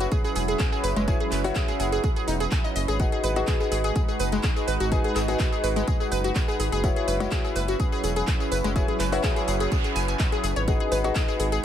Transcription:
Already playing: F#3 C#4 E4 F#4 B4 C#5 F#5
0.00 F#4, closed hi-hat, tambourine
0.12 G#4, kick, closed hi-hat, tambourine
0.24 G#4, tambourine
0.36 E1 G#4, open hi-hat, tambourine
0.48 G#4, closed hi-hat, tambourine
0.59 G#4, kick, clap, closed hi-hat, tambourine
0.72 G#4, tambourine
0.84 F#1 B4, open hi-hat, tambourine
0.96 F#1 G#3, closed hi-hat, tambourine
1.08 E4 F#4 G#4 B4 C#5 G#5, kick, closed hi-hat, tambourine
1.20 G#4, closed hi-hat
1.31 F#1 B4, clap, open hi-hat, tambourine
1.44 E4 F#4 B4 C#5 F#5, open hi-hat, tambourine
1.55 G#4, kick, clap, closed hi-hat, tambourine
1.68 G#4, closed hi-hat, tambourine
1.80 F#1 G#4, open hi-hat, tambourine
1.92 G#4, closed hi-hat, tambourine
2.04 G#4, kick, closed hi-hat, tambourine
2.16 G#4, closed hi-hat, tambourine
2.28 E1 D#4, open hi-hat, tambourine
2.40 G#4, closed hi-hat, tambourine
2.51 G#5, kick, clap, closed hi-hat, tambourine
2.64 D#5, tambourine
2.76 F#1 D#5, open hi-hat, tambourine
2.88 G#1 G#4, closed hi-hat, tambourine
3.00 G#3 D#4 F#4 G#4 B4 F#5, kick, closed hi-hat, tambourine
3.12 G#4, closed hi-hat
3.24 G#1 B4, open hi-hat, tambourine
3.36 D#4 F#4 G#4 B4 F#5, closed hi-hat, tambourine
3.47 G#4, kick, clap, closed hi-hat, tambourine
3.60 G#4, tambourine
3.72 G#1 G#4, open hi-hat, tambourine
3.84 G#4, closed hi-hat, tambourine
3.96 G#4, kick, closed hi-hat, tambourine
4.08 G#4, tambourine
4.20 F#1 B4, open hi-hat, tambourine
4.32 G#3, closed hi-hat, tambourine
4.43 G#4, kick, clap, closed hi-hat, tambourine
4.56 G#4, tambourine
4.68 G#1 B4, open hi-hat, tambourine
4.80 G#1 F#4, closed hi-hat, tambourine
4.92 D#4 F#4 G#4 B4 G#5, kick, closed hi-hat, tambourine
5.04 G#4, closed hi-hat
5.15 G#1 G#4, clap, open hi-hat, tambourine
5.28 D#4 F#4 G#4 B4 F#5, closed hi-hat, tambourine
5.39 G#4, kick, clap, closed hi-hat, tambourine
5.52 G#4, tambourine
5.64 G#1 B4, open hi-hat, tambourine
5.76 G#3, closed hi-hat, tambourine
5.88 G#4, kick, closed hi-hat, tambourine
6.00 G#4, tambourine
6.12 F#1 B4, open hi-hat, tambourine
6.24 F#4, closed hi-hat, tambourine
6.35 G#4, kick, clap, closed hi-hat, tambourine
6.48 G#4, tambourine
6.60 G#1 G#4, open hi-hat, tambourine
6.72 F#1 G#4, closed hi-hat, tambourine
6.84 F#3 C#4 E4 F#4 G#4 B4 C#5 F#5, kick, closed hi-hat, tambourine
6.96 G#4, closed hi-hat
7.08 F#1 B4, open hi-hat, tambourine
7.20 G#3 E4 F#4 B4 C#5 F#5, closed hi-hat, tambourine
7.31 G#4, kick, clap, closed hi-hat, tambourine
7.44 G#4, tambourine
7.56 F#1 B4, open hi-hat, tambourine
7.68 F#4, closed hi-hat, tambourine
7.80 G#4, kick, closed hi-hat, tambourine
7.92 G#4, tambourine
8.04 E1 G#4, open hi-hat, tambourine
8.16 G#4, closed hi-hat, tambourine
8.27 G#4, kick, clap, closed hi-hat, tambourine
8.40 G#4, tambourine
8.52 F#1 B4, open hi-hat, tambourine
8.64 F#1 G#3, closed hi-hat, tambourine
8.76 E4 F#4 G#4 B4 C#5 G#5, kick, closed hi-hat, tambourine, noise sweep
8.88 G#4, closed hi-hat
8.99 F#1 B4, clap, open hi-hat, tambourine
9.12 E4 F#4 B4 C#5 F#5, open hi-hat, tambourine
9.23 G#4, kick, clap, closed hi-hat, tambourine
9.36 G#4, closed hi-hat, tambourine
9.48 F#1 G#4, open hi-hat, tambourine
9.60 G#4, closed hi-hat, tambourine
9.72 G#4, kick, closed hi-hat, tambourine
9.84 G#4, closed hi-hat, tambourine
9.96 F#1 G#5, open hi-hat, tambourine
10.08 G#5, closed hi-hat, tambourine
10.19 D#5, kick, clap, closed hi-hat, tambourine
10.32 G#4, closed hi-hat, tambourine
10.44 F#1 G#4, open hi-hat, tambourine
10.56 G#1 C#5, closed hi-hat, tambourine
10.68 G#3 D#4 F#4 G#4 B4 F#5, kick, closed hi-hat, tambourine
10.80 G#4, closed hi-hat
10.92 G#1 B4, open hi-hat, tambourine
11.04 D#4 F#4 G#4 B4 F#5, closed hi-hat, tambourine
11.15 G#4, kick, clap, closed hi-hat, tambourine
11.28 G#4, tambourine
11.40 G#1 G#4, open hi-hat, tambourine
11.52 G#4, closed hi-hat, tambourine

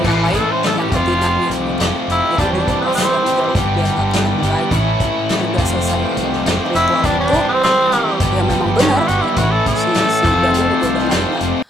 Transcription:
0.01 A1 A2 E3 A3 C#4 A4 D5, kick, crash
0.05 E4
0.34 A4, kick, closed hi-hat
0.51 C5
0.63 A4, snare, closed hi-hat
0.79 G4
0.90 F1 F2 C3 F3 A3 C4 F4 A4, kick, closed hi-hat
0.94 F4
1.21 closed hi-hat
1.50 C2, closed hi-hat
1.78 F1 F2 C3 F3 A3 C4 F4, snare, closed hi-hat
2.08 F1 E4, closed hi-hat
2.36 E1 E3 G3 C4 D4 E4 G4 C5, kick, closed hi-hat
2.41 G3
2.53 D4
2.68 kick, closed hi-hat
2.81 C4
2.94 C4, snare, closed hi-hat
3.24 E3 G3 C4 G4, closed hi-hat
3.54 G1 G2 D3 G3 A3 B3 D4 G4 B4, kick, closed hi-hat
3.85 closed hi-hat
3.98 G1
4.13 snare, closed hi-hat
4.39 G1 G2 D3 G3 B3 D4 G4, closed hi-hat
4.70 A1 A2 E3 A3 C#4 E4 C#5, kick, closed hi-hat
5.00 kick, closed hi-hat
5.29 snare, closed hi-hat
5.57 F1 F2 C3 F3 A3 C4 F4 C5, kick, closed hi-hat
5.87 closed hi-hat
6.17 C2, closed hi-hat
6.32 snare
6.45 F1 F2 C3 F3 A3 C4 F4, snare, closed hi-hat
6.75 F1 E4, closed hi-hat
7.02 E1 E3 G3 C4 D4 E4 G4 C5, kick, closed hi-hat
7.20 D4
7.33 kick, closed hi-hat
7.49 C4
7.63 C4, snare, closed hi-hat
7.90 E3 G3 C4 G4, closed hi-hat
8.19 G1 G2 D3 G3 A3 B3 D4 G4 B4, kick, closed hi-hat
8.49 kick, closed hi-hat
8.64 G1
8.79 C#4, snare, closed hi-hat
8.96 E4
9.07 G1 G2 D3 G3 B3 D4 F#4 G4, closed hi-hat
9.22 E4
9.35 A1 A2 E3 A3 C#4 E4 F#4 C#5, kick, closed hi-hat
9.51 A4
9.66 A4, kick, closed hi-hat
9.94 snare, closed hi-hat
10.22 F1 F2 C3 F3 A3 C4 F4 C5, kick, closed hi-hat
10.54 closed hi-hat
10.83 C2, closed hi-hat
10.98 snare
11.09 F1 F2 C3 F3 A3 C4 F4, snare, closed hi-hat
11.40 F1, closed hi-hat

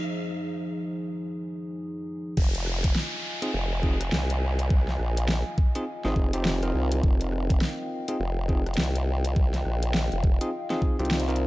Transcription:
Already playing: F3 D#4 G#4
2.37 F1 F4 D#5 G#5, kick, crash, downlifter
2.55 closed hi-hat
2.62 F5
2.66 cross-stick
2.84 kick, closed hi-hat
2.95 snare
3.42 C4 D#4 F4 G#4, closed hi-hat
3.54 F1
3.83 C4 D#4 F4 G#4, kick
4.01 cross-stick, closed hi-hat
4.12 C2, snare
4.30 closed hi-hat
4.59 closed hi-hat
4.70 kick
4.88 snare
4.99 A#1, cross-stick
5.17 closed hi-hat
5.28 snare
5.58 kick
5.75 C4 D#4 F4 G#4, closed hi-hat
6.04 G#1 C4 D#4 F4 G#4, snare
6.16 F1, kick
6.33 C4 D#4 F4 G4, closed hi-hat
6.45 snare
6.63 C4 D#4 F4 A#4, closed hi-hat
6.74 C2
6.92 closed hi-hat
7.03 F1 G5, kick
7.21 closed hi-hat
7.32 cross-stick
7.50 kick, closed hi-hat
7.61 snare
8.08 C4 D#4 F4 G#4, closed hi-hat
8.20 F1
8.49 C4 D#4 F4 G#4, kick
8.66 cross-stick, closed hi-hat
8.74 C2, snare, closed hi-hat
8.84 closed hi-hat
8.96 closed hi-hat
9.25 closed hi-hat
9.36 kick
9.54 snare, closed hi-hat
9.65 A#1, cross-stick
9.68 cross-stick
9.71 cross-stick
9.74 cross-stick
9.80 cross-stick, closed hi-hat
9.94 snare
10.12 F1, closed hi-hat
10.24 kick
10.41 C4 D#4 F4 G#4, closed hi-hat
10.70 C4 D#4 F4 G#4, snare, closed hi-hat
10.82 kick
10.99 C2 C4 D#4 F4 G4, closed hi-hat
11.05 closed hi-hat
11.11 snare, closed hi-hat
11.20 closed hi-hat
11.28 C4 D#4 F4 A#4, closed hi-hat
11.30 closed hi-hat
11.36 closed hi-hat

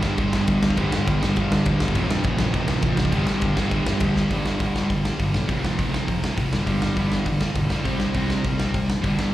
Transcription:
Already playing: G1 G2 D3 G3
0.03 G2 D3 G3, snare
0.17 G1 G2 D3 G3, kick, crash
0.33 G1, snare
0.46 G1 G2 D3 G3, kick, crash
0.63 snare
0.70 kick
0.77 G1 G2 D3 G3, kick, crash
0.92 G1, snare
1.07 G1, kick, crash
1.21 G1 G2 D3 G3, snare
1.36 G1 G2 D3 G3, kick, crash
1.51 G1, snare
1.65 D2 G2 D3 G3, kick, crash
1.80 G1, snare
1.88 kick
1.94 A1 F2 C3 F3, kick, crash
2.10 G2, snare
2.24 A1, kick, crash
2.36 F2 C3 F3, snare
2.53 A1 F2 C3 F3, kick, crash
2.68 A1, snare
2.82 A1 F2 C3 F3, kick, crash
2.97 snare
3.05 kick
3.10 G1 G2 D3 G3, kick, crash
3.15 G3
3.27 G1, snare
3.41 G1, kick, crash
3.56 G1 G2 D3 G3, snare
3.71 G1 G2 D3 G3, kick, crash
3.86 G1, snare
4.00 D2 G2 D3 G3, kick, crash
4.15 G1, snare
4.29 G1 G2 D3 G3, kick, open hi-hat
4.46 G1, snare
4.59 G1 G2 D3 G3, kick, open hi-hat
4.74 G1 G2 D3 G3, snare
4.89 G1 G2 D3, kick, open hi-hat
5.05 snare
5.18 B1 G2 D3 G3, kick, open hi-hat
5.34 snare
5.46 F1 F2 C3 F3, kick, open hi-hat
5.65 F1, snare
5.77 F1 F2 C3 F3, kick, open hi-hat
5.92 F2 C3 F3, snare
6.06 F1 F2 C3, kick, open hi-hat
6.23 F1, snare
6.36 F1 F2 C3 F3, kick, open hi-hat
6.51 G1 G2 D3 G3, snare
6.67 G1 G2 D3 G3, kick, open hi-hat
6.82 G1, snare
6.96 G1 G2 D3 G3, kick, open hi-hat
7.12 G1, snare
7.25 G1 G2 D3, kick, open hi-hat
7.41 G2 D3 G3, snare
7.54 B1 G2 D3, kick, open hi-hat
7.70 C2 C3 G3 C4, snare
7.84 C2 C3 G3 C4, kick, open hi-hat
8.00 C2, snare
8.14 C2 C3 G3 C4, kick, open hi-hat
8.30 snare
8.44 C2 C3 G3, kick, open hi-hat
8.58 C2 C3 G3 C4, snare
8.73 C2 C3 G3, kick, open hi-hat
8.89 F1, snare
9.01 G1 G2 D3 G3, kick, open hi-hat
9.05 G3
9.19 G1, snare

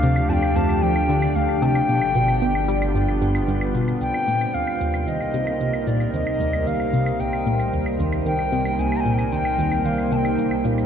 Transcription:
Already playing: D2 D3 F3 A3 D4 G4 D5 F5
0.03 C3, cabasa
0.16 cabasa, claves
0.29 F2 G5 A5, cabasa
0.43 cabasa, claves
0.56 F2 A5, cabasa
0.69 cabasa, claves
0.82 F3 G5, cabasa
0.96 cabasa, claves
1.09 D3, cabasa
1.22 cabasa, claves
1.35 D2 F5, cabasa
1.49 cabasa, claves
1.62 C3 G5 A5, cabasa
1.75 cabasa, claves
1.88 G1 B2 D3, cabasa
1.98 F4, cabasa, claves
2.05 G3
2.15 B2, cabasa
2.28 cabasa, claves
2.33 B3
2.42 B3, cabasa
2.55 cabasa, claves
2.68 G3 B4, cabasa
2.82 cabasa, claves
2.95 G2, cabasa
3.09 cabasa, claves
3.22 G2, cabasa
3.35 cabasa, claves
3.48 G2, cabasa
3.61 cabasa, claves
3.75 B2, cabasa
3.88 cabasa, claves
4.01 C2 C3 C4 C5 G5, cabasa
4.14 claves
4.28 A#2, cabasa
4.41 cabasa, claves
4.50 A#3
4.54 D#2 F5, cabasa
4.63 D#4
4.67 claves
4.73 A#4
4.81 D#2, cabasa
4.94 cabasa, claves
5.07 D#3 D#5, cabasa
5.21 cabasa, claves
5.34 C3, cabasa
5.47 cabasa, claves
5.60 C2, cabasa
5.74 cabasa, claves
5.87 A#2 D5, cabasa
6.00 cabasa, claves
6.14 D#2 D#5, cabasa
6.27 claves
6.40 D#2, cabasa
6.53 cabasa, claves
6.67 D#3 F5, cabasa
6.80 claves
6.93 C3, cabasa
7.06 cabasa, claves
7.20 C2 G5, cabasa
7.33 cabasa, claves
7.46 A#2, cabasa
7.60 cabasa, claves
7.73 D#2, cabasa
7.86 cabasa, claves
7.99 D#2, cabasa
8.13 cabasa, claves
8.26 D#3 G5, cabasa
8.39 claves
8.52 C3, cabasa
8.65 cabasa, claves
8.79 C2 G#5, cabasa
8.92 claves
8.96 A#5
9.00 G#5
9.05 A#2, cabasa
9.13 G5
9.17 G#5, cabasa, claves
9.32 D#2 G5, cabasa
9.45 cabasa, claves
9.58 D#2, cabasa
9.72 cabasa, claves
9.85 D#3 F5, cabasa
9.98 cabasa, claves
10.11 C3 A5, cabasa
10.16 G5
10.25 cabasa, claves
10.38 C2, cabasa
10.51 claves
10.65 A#2, cabasa
10.78 cabasa, claves

